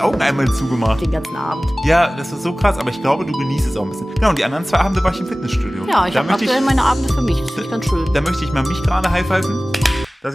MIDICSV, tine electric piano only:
0, 0, Header, 1, 2, 480
1, 0, Start_track
1, 0, Tempo, 779221
1, 287, Time_signature, 4, 2, 24, 8
1, 6188, End_track
2, 0, Start_track
2, 0, Title_t, "Tine electric piano"
2, 0, Program_c, 0, 4
2, 0, Control_c, 0, 64, 127
2, 0, Note_on_c, 0, 55, 65
2, 0, Note_on_c, 0, 57, 63
2, 0, Note_on_c, 0, 60, 60
2, 0, Note_on_c, 0, 64, 61
2, 0, Note_on_c, 0, 66, 72
2, 31, Note_off_c, 0, 55, 0
2, 31, Note_on_c, 0, 55, 61
2, 38, Note_off_c, 0, 57, 0
2, 38, Note_on_c, 0, 57, 59
2, 46, Note_off_c, 0, 60, 0
2, 46, Note_on_c, 0, 60, 55
2, 53, Note_off_c, 0, 64, 0
2, 53, Note_on_c, 0, 64, 57
2, 62, Note_on_c, 0, 69, 72
2, 194, Note_off_c, 0, 55, 0
2, 197, Note_off_c, 0, 57, 0
2, 202, Note_off_c, 0, 60, 0
2, 205, Note_off_c, 0, 64, 0
2, 209, Note_off_c, 0, 69, 0
2, 270, Note_on_c, 0, 53, 69
2, 278, Note_on_c, 0, 57, 62
2, 286, Note_on_c, 0, 60, 62
2, 294, Note_on_c, 0, 64, 62
2, 296, Note_off_c, 0, 66, 0
2, 296, Control_c, 0, 64, 0
2, 301, Note_on_c, 0, 69, 76
2, 397, Control_c, 0, 64, 127
2, 899, Note_off_c, 0, 53, 0
2, 903, Note_off_c, 0, 57, 0
2, 907, Note_off_c, 0, 60, 0
2, 911, Note_off_c, 0, 64, 0
2, 915, Note_off_c, 0, 69, 0
2, 1711, Note_on_c, 0, 53, 67
2, 1717, Note_on_c, 0, 57, 61
2, 1725, Note_on_c, 0, 60, 58
2, 1733, Note_on_c, 0, 64, 59
2, 1740, Note_on_c, 0, 69, 71
2, 1874, Note_off_c, 0, 53, 0
2, 1877, Note_off_c, 0, 57, 0
2, 1881, Note_off_c, 0, 60, 0
2, 1885, Note_off_c, 0, 64, 0
2, 1889, Note_off_c, 0, 69, 0
2, 1952, Note_on_c, 0, 53, 60
2, 1959, Note_on_c, 0, 57, 59
2, 1966, Note_on_c, 0, 60, 58
2, 1974, Note_on_c, 0, 64, 58
2, 1981, Note_on_c, 0, 69, 67
2, 2114, Note_off_c, 0, 53, 0
2, 2118, Note_off_c, 0, 57, 0
2, 2122, Note_off_c, 0, 60, 0
2, 2126, Note_off_c, 0, 64, 0
2, 2129, Note_off_c, 0, 69, 0
2, 2189, Note_on_c, 0, 55, 66
2, 2197, Note_on_c, 0, 59, 64
2, 2205, Note_on_c, 0, 62, 64
2, 2212, Note_on_c, 0, 66, 63
2, 2215, Control_c, 0, 64, 0
2, 2219, Note_on_c, 0, 69, 79
2, 2315, Control_c, 0, 64, 127
2, 2819, Note_off_c, 0, 55, 0
2, 2822, Note_off_c, 0, 59, 0
2, 2826, Note_off_c, 0, 62, 0
2, 2830, Note_off_c, 0, 66, 0
2, 2834, Note_off_c, 0, 69, 0
2, 3153, Note_on_c, 0, 57, 74
2, 3160, Note_on_c, 0, 59, 66
2, 3167, Note_on_c, 0, 64, 67
2, 3175, Control_c, 0, 64, 0
2, 3176, Note_on_c, 0, 66, 68
2, 3182, Note_on_c, 0, 71, 75
2, 3270, Control_c, 0, 64, 127
2, 3544, Note_off_c, 0, 57, 0
2, 3548, Note_off_c, 0, 59, 0
2, 3551, Note_off_c, 0, 64, 0
2, 3555, Note_off_c, 0, 66, 0
2, 3559, Note_off_c, 0, 71, 0
2, 3632, Note_on_c, 0, 57, 74
2, 3639, Note_on_c, 0, 59, 68
2, 3648, Note_on_c, 0, 64, 72
2, 3655, Note_on_c, 0, 66, 75
2, 3663, Note_on_c, 0, 74, 87
2, 3795, Note_off_c, 0, 57, 0
2, 3798, Note_off_c, 0, 59, 0
2, 3802, Note_off_c, 0, 64, 0
2, 3806, Note_off_c, 0, 66, 0
2, 3810, Note_off_c, 0, 74, 0
2, 3872, Note_on_c, 0, 57, 74
2, 3881, Note_on_c, 0, 59, 67
2, 3888, Note_on_c, 0, 64, 64
2, 3895, Note_on_c, 0, 66, 69
2, 3904, Note_on_c, 0, 69, 83
2, 4035, Note_off_c, 0, 57, 0
2, 4039, Note_off_c, 0, 59, 0
2, 4042, Note_off_c, 0, 64, 0
2, 4046, Note_off_c, 0, 66, 0
2, 4051, Note_off_c, 0, 69, 0
2, 4112, Note_on_c, 0, 47, 85
2, 4120, Note_on_c, 0, 62, 82
2, 4128, Note_on_c, 0, 64, 81
2, 4135, Control_c, 0, 64, 0
2, 4135, Note_on_c, 0, 67, 78
2, 4143, Note_on_c, 0, 72, 95
2, 4248, Control_c, 0, 64, 127
2, 4352, Note_off_c, 0, 47, 0
2, 4356, Note_off_c, 0, 62, 0
2, 4360, Note_off_c, 0, 64, 0
2, 4364, Note_off_c, 0, 67, 0
2, 4368, Note_off_c, 0, 72, 0
2, 4471, Note_on_c, 0, 47, 70
2, 4479, Note_on_c, 0, 62, 67
2, 4486, Note_on_c, 0, 64, 69
2, 4493, Note_on_c, 0, 67, 67
2, 4502, Note_on_c, 0, 72, 77
2, 5100, Note_off_c, 0, 47, 0
2, 5103, Note_off_c, 0, 62, 0
2, 5107, Note_off_c, 0, 64, 0
2, 5110, Note_off_c, 0, 67, 0
2, 5115, Note_off_c, 0, 72, 0
2, 5793, Note_on_c, 0, 59, 72
2, 5799, Note_on_c, 0, 62, 65
2, 5807, Note_on_c, 0, 64, 64
2, 5815, Note_on_c, 0, 67, 66
2, 5822, Note_on_c, 0, 72, 76
2, 5955, Note_off_c, 0, 59, 0
2, 5958, Note_off_c, 0, 62, 0
2, 5962, Note_off_c, 0, 64, 0
2, 5966, Note_off_c, 0, 67, 0
2, 5970, Note_off_c, 0, 72, 0
2, 6032, Note_on_c, 0, 47, 68
2, 6040, Note_on_c, 0, 62, 63
2, 6048, Note_on_c, 0, 64, 66
2, 6055, Note_on_c, 0, 67, 67
2, 6063, Note_on_c, 0, 72, 80
2, 6188, Note_off_c, 0, 47, 0
2, 6188, Note_off_c, 0, 62, 0
2, 6188, Note_off_c, 0, 64, 0
2, 6188, Note_off_c, 0, 67, 0
2, 6188, Note_off_c, 0, 72, 0
2, 6188, End_track
0, 0, End_of_file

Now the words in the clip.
Augen einmal zugemacht. Den ganzen Abend. Ja, das war so krass, aber ich glaube, du genießt es auch ein bisschen. Genau, und die anderen zwei Abende war ich im Fitnessstudio. Ja, ich habe aktuell ich, meine Abende für mich. Das finde ich ganz schön. Da möchte ich mal mich gerade highpfeifen, dass